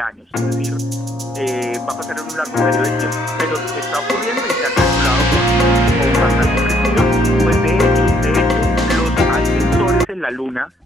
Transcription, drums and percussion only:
0.37 shaker medium
0.52 shaker medium
0.64 shaker medium
0.79 shaker soft
0.92 shaker medium
1.07 shaker soft
1.20 shaker medium
1.35 shaker medium
1.47 shaker medium
1.62 shaker medium
1.74 shaker medium
1.90 shaker medium
2.02 shaker medium
2.17 shaker soft
2.29 shaker medium
2.45 shaker medium
2.57 shaker medium
2.72 shaker medium
2.84 shaker medium
2.99 shaker medium
3.12 shaker medium
3.27 shaker medium
3.40 cross-stick medium
3.40 shaker medium
3.55 shaker medium
3.67 shaker medium
3.82 shaker medium
3.94 shaker medium
4.10 cross-stick loud
4.10 shaker medium
4.22 shaker medium
4.37 cross-stick medium
4.37 shaker soft
4.50 cross-stick loud
4.50 shaker medium
4.65 shaker soft
4.77 kick loud
4.77 crash medium
4.77 low conga medium
4.77 shaker medium
4.92 shaker medium
5.05 shaker medium
5.20 high bongo medium
5.20 low bongo medium
5.20 shaker medium
5.32 kick medium
5.32 high bongo medium
5.32 low bongo medium
5.32 low conga medium
5.32 shaker medium
5.48 shaker medium
5.60 cross-stick medium
5.60 shaker medium
5.75 shaker medium
5.87 kick loud
5.87 low conga medium
5.87 shaker medium
6.02 shaker medium
6.14 cross-stick medium
6.14 shaker medium
6.30 low bongo medium
6.30 shaker medium
6.42 kick loud
6.42 high bongo medium
6.42 shaker medium
6.57 cross-stick medium
6.57 shaker medium
6.70 shaker medium
6.85 cross-stick medium
6.85 shaker soft
6.97 kick loud
6.97 low conga medium
6.97 shaker medium
7.12 shaker medium
7.25 shaker medium
7.40 high bongo soft
7.40 low bongo medium
7.40 shaker medium
7.52 kick medium
7.52 high bongo medium
7.52 low bongo medium
7.52 low conga medium
7.52 shaker medium
7.68 shaker medium
7.80 cross-stick medium
7.80 shaker medium
7.95 shaker medium
8.07 kick loud
8.07 low conga medium
8.07 shaker medium
8.23 shaker medium
8.35 shaker medium
8.50 cross-stick loud
8.50 low bongo medium
8.50 shaker medium
8.63 kick loud
8.63 high bongo medium
8.63 shaker medium
8.77 cross-stick medium
8.77 snare medium
8.77 shaker medium
8.90 cross-stick loud
8.90 snare medium
8.90 shaker medium
9.06 shaker soft
9.18 kick loud
9.18 low conga medium
9.18 shaker medium
9.33 shaker medium
9.45 shaker medium
9.60 high bongo soft
9.60 low bongo medium
9.60 shaker medium
9.72 kick medium
9.72 high bongo medium
9.72 low bongo medium
9.72 low conga medium
9.72 shaker medium
9.88 shaker medium
10.00 cross-stick medium
10.00 shaker medium

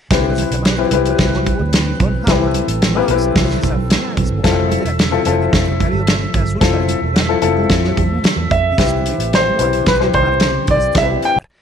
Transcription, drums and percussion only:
0.10 kick medium
0.10 snare medium
0.10 closed hi-hat loud
0.10 muted conga soft
0.10 low conga medium
0.37 closed hi-hat medium
0.37 high conga medium
0.52 closed hi-hat medium
0.65 snare loud
0.65 closed hi-hat medium
0.91 closed hi-hat medium
0.91 muted conga soft
0.91 high conga medium
0.91 low conga medium
1.05 closed hi-hat soft
1.19 kick medium
1.19 snare loud
1.19 closed hi-hat medium
1.34 snare soft
1.46 kick medium
1.46 closed hi-hat medium
1.46 high conga medium
1.59 high conga medium
1.73 snare loud
1.73 closed hi-hat medium
2.00 kick medium
2.00 closed hi-hat medium
2.00 muted conga soft
2.00 high conga medium
2.00 low conga medium
2.27 kick loud
2.27 snare loud
2.27 closed hi-hat loud
2.27 low conga medium
2.54 closed hi-hat medium
2.54 muted conga soft
2.54 high conga medium
2.68 closed hi-hat medium
2.82 snare loud
2.82 closed hi-hat medium
3.08 closed hi-hat medium
3.08 muted conga soft
3.08 high conga medium
3.08 low conga medium
3.36 kick medium
3.36 snare loud
3.36 closed hi-hat medium
3.51 snare soft
3.63 kick medium
3.63 closed hi-hat soft
3.63 muted conga soft
3.63 high conga medium
3.76 high conga medium
3.90 snare loud
3.90 closed hi-hat medium
4.17 kick medium
4.17 closed hi-hat medium
4.17 high conga medium
4.17 low conga medium
4.44 kick loud
4.44 snare loud
4.44 closed hi-hat medium
4.44 muted conga soft
4.44 low conga medium
4.71 closed hi-hat medium
4.71 muted conga soft
4.71 high conga medium
4.86 closed hi-hat medium
4.99 snare loud
4.99 closed hi-hat medium
5.25 closed hi-hat medium
5.25 high conga medium
5.25 low conga medium
5.53 kick medium
5.53 snare loud
5.53 closed hi-hat medium
5.80 kick medium
5.80 closed hi-hat medium
5.80 muted conga soft
5.80 high conga medium
5.93 high conga medium
6.07 snare loud
6.07 closed hi-hat medium
6.07 muted conga soft
6.34 kick medium
6.34 closed hi-hat medium
6.34 muted conga soft
6.34 high conga medium
6.34 low conga medium
6.61 kick loud
6.61 snare loud
6.61 closed hi-hat loud
6.61 low conga medium
6.88 closed hi-hat medium
6.88 muted conga soft
6.88 high conga medium
7.16 snare loud
7.16 closed hi-hat medium
7.42 closed hi-hat medium
7.42 muted conga soft
7.42 high conga medium
7.42 low conga medium
7.69 kick medium
7.69 snare loud
7.69 closed hi-hat medium
7.69 muted conga soft
7.84 snare soft
7.96 kick medium
7.96 closed hi-hat medium
7.96 muted conga soft
7.96 high conga medium
8.09 high conga medium
8.23 snare loud
8.23 closed hi-hat medium
8.23 muted conga soft
8.50 kick medium
8.50 closed hi-hat medium
8.50 muted conga soft
8.50 high conga medium
8.50 low conga medium
8.78 kick loud
8.78 snare loud
8.78 closed hi-hat medium
9.06 closed hi-hat medium
9.20 closed hi-hat medium
9.33 snare loud
9.33 closed hi-hat medium
9.59 closed hi-hat medium
9.73 closed hi-hat soft
9.86 kick medium
9.86 snare loud
9.86 closed hi-hat medium
10.01 snare soft
10.14 kick medium
10.14 closed hi-hat medium
10.40 snare loud
10.40 closed hi-hat medium
10.67 kick medium
10.67 closed hi-hat medium
10.95 kick loud
10.95 snare loud
10.95 closed hi-hat medium
11.22 closed hi-hat medium

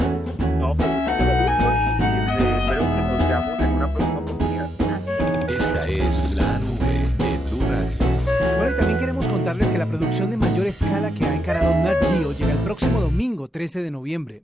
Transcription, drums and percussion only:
0.00 snare medium
0.00 hi-hat pedal medium
0.26 snare soft
0.40 brush sweep soft
0.40 snare soft
0.80 snare medium
0.80 hi-hat pedal medium
1.07 snare soft
1.19 brush sweep medium
1.19 snare soft
1.59 snare medium
1.59 hi-hat pedal medium
1.86 snare soft
2.00 brush sweep soft
2.00 snare soft
2.39 snare medium
2.39 hi-hat pedal medium
2.67 snare soft
2.81 brush sweep medium
2.81 snare soft
3.20 snare medium
3.20 hi-hat pedal medium
3.60 brush sweep soft
3.60 snare soft
4.00 snare medium
4.00 hi-hat pedal medium
4.27 snare soft
4.40 ride medium
4.80 snare medium
4.80 hi-hat pedal medium
4.80 ride medium
5.07 ride soft
5.20 ride medium
5.60 snare medium
5.60 hi-hat pedal medium
5.60 ride medium
5.87 ride soft
6.00 ride medium
6.40 snare medium
6.40 hi-hat pedal soft
6.40 ride medium
6.67 ride soft
6.80 ride medium
7.19 snare medium
7.19 hi-hat pedal medium
7.19 ride medium
7.47 ride soft
7.60 ride medium
8.00 snare medium
8.00 hi-hat pedal medium
8.00 ride medium
8.27 ride soft
8.41 ride medium
8.81 snare medium
8.81 hi-hat pedal medium
8.81 ride medium
9.21 ride medium
9.62 snare medium
9.62 hi-hat pedal medium
9.62 ride medium
10.02 ride medium
10.42 snare medium
10.42 hi-hat pedal medium
10.42 ride medium
10.68 ride medium
10.81 ride medium
11.21 snare medium
11.21 hi-hat pedal medium
11.21 ride medium
11.61 ride medium
12.02 snare medium
12.02 hi-hat pedal medium
12.02 ride medium
12.29 ride medium
12.42 ride medium
12.82 snare medium
12.82 hi-hat pedal medium
12.82 ride medium

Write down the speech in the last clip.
No, con muchísimo gusto y eh, espero que nos veamos en una próxima oportunidad. Así es. Esta es la nube de Blue Radio. Bueno, y también queremos contarles que la producción de mayor escala que ha encarado Nat Geo llega el próximo domingo, 13 de noviembre.